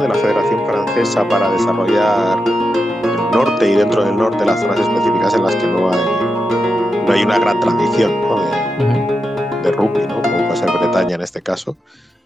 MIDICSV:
0, 0, Header, 1, 3, 480
1, 0, Start_track
1, 0, Key_signature, -5, "major"
1, 0, Tempo, 576923
1, 843, Time_signature, 4, 2, 24, 8
1, 9224, End_track
2, 0, Start_track
2, 0, Title_t, "Mandolin"
2, 0, Program_c, 0, 25
2, 117, Note_on_c, 0, 70, 89
2, 722, Note_off_c, 0, 70, 0
2, 726, Note_on_c, 0, 72, 89
2, 1081, Note_off_c, 0, 72, 0
2, 1084, Note_on_c, 0, 73, 94
2, 1563, Note_off_c, 0, 73, 0
2, 1567, Note_on_c, 0, 70, 85
2, 2037, Note_off_c, 0, 70, 0
2, 2047, Note_on_c, 0, 70, 84
2, 2268, Note_off_c, 0, 70, 0
2, 2282, Note_on_c, 0, 72, 88
2, 2523, Note_off_c, 0, 72, 0
2, 2526, Note_on_c, 0, 73, 78
2, 2764, Note_off_c, 0, 73, 0
2, 2768, Note_on_c, 0, 75, 97
2, 2822, Note_off_c, 0, 75, 0
2, 2825, Note_on_c, 0, 73, 82
2, 2873, Note_off_c, 0, 73, 0
2, 2876, Note_on_c, 0, 75, 104
2, 3726, Note_on_c, 0, 77, 100
2, 3746, Note_off_c, 0, 75, 0
2, 3948, Note_off_c, 0, 77, 0
2, 3964, Note_on_c, 0, 70, 87
2, 4561, Note_off_c, 0, 70, 0
2, 4564, Note_on_c, 0, 72, 90
2, 4927, Note_off_c, 0, 72, 0
2, 4930, Note_on_c, 0, 73, 98
2, 5414, Note_off_c, 0, 73, 0
2, 5417, Note_on_c, 0, 70, 91
2, 6114, Note_off_c, 0, 70, 0
2, 6124, Note_on_c, 0, 70, 77
2, 6570, Note_off_c, 0, 70, 0
2, 6600, Note_on_c, 0, 70, 87
2, 7093, Note_on_c, 0, 68, 77
2, 7096, Note_off_c, 0, 70, 0
2, 7535, Note_off_c, 0, 68, 0
2, 8521, Note_on_c, 0, 77, 107
2, 8881, Note_on_c, 0, 75, 99
2, 8892, Note_off_c, 0, 77, 0
2, 9224, Note_off_c, 0, 75, 0
2, 9224, End_track
3, 0, Start_track
3, 0, Title_t, "Kora"
3, 0, Program_c, 1, 46
3, 0, Note_on_c, 1, 49, 79
3, 0, Note_on_c, 1, 56, 88
3, 0, Note_on_c, 1, 65, 65
3, 2, Note_on_c, 1, 61, 87
3, 110, Note_off_c, 1, 49, 0
3, 120, Note_on_c, 1, 49, 99
3, 237, Note_off_c, 1, 65, 0
3, 241, Note_on_c, 1, 65, 99
3, 352, Note_off_c, 1, 49, 0
3, 362, Note_on_c, 1, 49, 82
3, 472, Note_off_c, 1, 56, 0
3, 482, Note_on_c, 1, 56, 68
3, 593, Note_off_c, 1, 49, 0
3, 603, Note_on_c, 1, 49, 88
3, 719, Note_off_c, 1, 61, 0
3, 723, Note_on_c, 1, 61, 87
3, 841, Note_on_c, 1, 46, 79
3, 884, Note_off_c, 1, 49, 0
3, 884, Note_off_c, 1, 56, 0
3, 964, Note_on_c, 1, 53, 89
3, 1072, Note_off_c, 1, 46, 0
3, 1082, Note_on_c, 1, 46, 72
3, 1202, Note_on_c, 1, 58, 100
3, 1309, Note_off_c, 1, 46, 0
3, 1319, Note_on_c, 1, 46, 95
3, 1439, Note_off_c, 1, 61, 0
3, 1443, Note_on_c, 1, 61, 69
3, 1500, Note_off_c, 1, 65, 0
3, 1551, Note_off_c, 1, 46, 0
3, 1561, Note_on_c, 1, 46, 93
3, 1671, Note_off_c, 1, 53, 0
3, 1681, Note_on_c, 1, 53, 94
3, 1793, Note_off_c, 1, 46, 0
3, 1803, Note_on_c, 1, 46, 81
3, 1921, Note_off_c, 1, 58, 0
3, 1924, Note_on_c, 1, 58, 89
3, 2035, Note_off_c, 1, 46, 0
3, 2045, Note_on_c, 1, 46, 102
3, 2161, Note_off_c, 1, 61, 0
3, 2164, Note_on_c, 1, 61, 93
3, 2275, Note_off_c, 1, 46, 0
3, 2285, Note_on_c, 1, 46, 85
3, 2397, Note_off_c, 1, 53, 0
3, 2407, Note_on_c, 1, 53, 70
3, 2514, Note_off_c, 1, 46, 0
3, 2524, Note_on_c, 1, 46, 98
3, 2644, Note_off_c, 1, 58, 0
3, 2647, Note_on_c, 1, 58, 94
3, 2755, Note_off_c, 1, 46, 0
3, 2765, Note_on_c, 1, 46, 79
3, 2804, Note_off_c, 1, 53, 0
3, 2885, Note_on_c, 1, 51, 87
3, 2924, Note_off_c, 1, 46, 0
3, 3004, Note_on_c, 1, 46, 66
3, 3044, Note_off_c, 1, 51, 0
3, 3121, Note_on_c, 1, 56, 100
3, 3231, Note_off_c, 1, 46, 0
3, 3241, Note_on_c, 1, 46, 93
3, 3359, Note_off_c, 1, 58, 0
3, 3363, Note_on_c, 1, 58, 66
3, 3466, Note_off_c, 1, 46, 0
3, 3476, Note_on_c, 1, 46, 87
3, 3600, Note_on_c, 1, 51, 90
3, 3610, Note_off_c, 1, 61, 0
3, 3644, Note_off_c, 1, 46, 0
3, 3644, Note_off_c, 1, 56, 0
3, 3721, Note_on_c, 1, 46, 82
3, 3764, Note_off_c, 1, 51, 0
3, 3842, Note_on_c, 1, 56, 93
3, 3952, Note_off_c, 1, 46, 0
3, 3962, Note_on_c, 1, 46, 96
3, 4076, Note_off_c, 1, 58, 0
3, 4080, Note_on_c, 1, 58, 84
3, 4193, Note_off_c, 1, 46, 0
3, 4203, Note_on_c, 1, 46, 88
3, 4322, Note_on_c, 1, 51, 71
3, 4364, Note_off_c, 1, 46, 0
3, 4364, Note_off_c, 1, 56, 0
3, 4442, Note_on_c, 1, 46, 95
3, 4484, Note_off_c, 1, 51, 0
3, 4562, Note_on_c, 1, 56, 92
3, 4671, Note_off_c, 1, 46, 0
3, 4681, Note_on_c, 1, 46, 77
3, 4724, Note_off_c, 1, 56, 0
3, 4803, Note_on_c, 1, 54, 87
3, 4914, Note_off_c, 1, 46, 0
3, 4924, Note_on_c, 1, 46, 63
3, 5044, Note_on_c, 1, 56, 92
3, 5154, Note_off_c, 1, 46, 0
3, 5164, Note_on_c, 1, 46, 91
3, 5281, Note_off_c, 1, 58, 0
3, 5284, Note_on_c, 1, 58, 65
3, 5395, Note_off_c, 1, 46, 0
3, 5405, Note_on_c, 1, 46, 94
3, 5512, Note_off_c, 1, 54, 0
3, 5521, Note_on_c, 1, 54, 92
3, 5631, Note_off_c, 1, 46, 0
3, 5641, Note_on_c, 1, 46, 76
3, 5751, Note_off_c, 1, 56, 0
3, 5761, Note_on_c, 1, 56, 98
3, 5873, Note_off_c, 1, 46, 0
3, 5882, Note_on_c, 1, 46, 105
3, 5996, Note_off_c, 1, 58, 0
3, 5999, Note_on_c, 1, 58, 95
3, 6110, Note_off_c, 1, 46, 0
3, 6120, Note_on_c, 1, 46, 89
3, 6230, Note_off_c, 1, 54, 0
3, 6240, Note_on_c, 1, 54, 74
3, 6350, Note_off_c, 1, 46, 0
3, 6360, Note_on_c, 1, 46, 101
3, 6470, Note_off_c, 1, 56, 0
3, 6480, Note_on_c, 1, 56, 99
3, 6600, Note_on_c, 1, 49, 80
3, 6644, Note_off_c, 1, 46, 0
3, 6644, Note_off_c, 1, 54, 0
3, 6644, Note_off_c, 1, 56, 0
3, 6721, Note_on_c, 1, 56, 89
3, 6831, Note_off_c, 1, 49, 0
3, 6841, Note_on_c, 1, 49, 73
3, 6960, Note_on_c, 1, 61, 94
3, 7070, Note_off_c, 1, 49, 0
3, 7080, Note_on_c, 1, 49, 87
3, 7200, Note_on_c, 1, 65, 63
3, 7311, Note_off_c, 1, 49, 0
3, 7321, Note_on_c, 1, 49, 92
3, 7431, Note_off_c, 1, 56, 0
3, 7440, Note_on_c, 1, 56, 83
3, 7551, Note_off_c, 1, 49, 0
3, 7561, Note_on_c, 1, 49, 78
3, 7605, Note_off_c, 1, 58, 0
3, 7679, Note_off_c, 1, 61, 0
3, 7682, Note_on_c, 1, 61, 94
3, 7787, Note_off_c, 1, 49, 0
3, 7797, Note_on_c, 1, 49, 100
3, 7914, Note_off_c, 1, 65, 0
3, 7917, Note_on_c, 1, 65, 95
3, 8028, Note_off_c, 1, 49, 0
3, 8038, Note_on_c, 1, 49, 91
3, 8149, Note_off_c, 1, 56, 0
3, 8159, Note_on_c, 1, 56, 72
3, 8268, Note_off_c, 1, 49, 0
3, 8278, Note_on_c, 1, 49, 101
3, 8394, Note_off_c, 1, 61, 0
3, 8398, Note_on_c, 1, 61, 96
3, 8523, Note_on_c, 1, 46, 84
3, 8564, Note_off_c, 1, 49, 0
3, 8564, Note_off_c, 1, 56, 0
3, 8642, Note_on_c, 1, 53, 97
3, 8752, Note_off_c, 1, 46, 0
3, 8762, Note_on_c, 1, 46, 65
3, 8881, Note_on_c, 1, 58, 98
3, 8993, Note_off_c, 1, 46, 0
3, 9002, Note_on_c, 1, 46, 95
3, 9117, Note_off_c, 1, 61, 0
3, 9120, Note_on_c, 1, 61, 71
3, 9177, Note_off_c, 1, 65, 0
3, 9224, Note_off_c, 1, 46, 0
3, 9224, Note_off_c, 1, 53, 0
3, 9224, Note_off_c, 1, 58, 0
3, 9224, Note_off_c, 1, 61, 0
3, 9224, End_track
0, 0, End_of_file